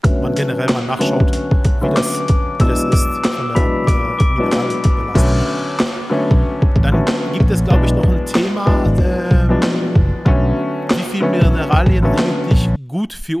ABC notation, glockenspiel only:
X:1
M:4/4
L:1/16
Q:"Swing 16ths" 1/4=94
K:Bdor
V:1 name="Glockenspiel"
f'4- f' z6 z [d'd'']2 z2 | [e'e'']2 [d'd'']4 [bb']2 [d'd'']2 [d'd'']6 | z16 | z16 |
z16 |]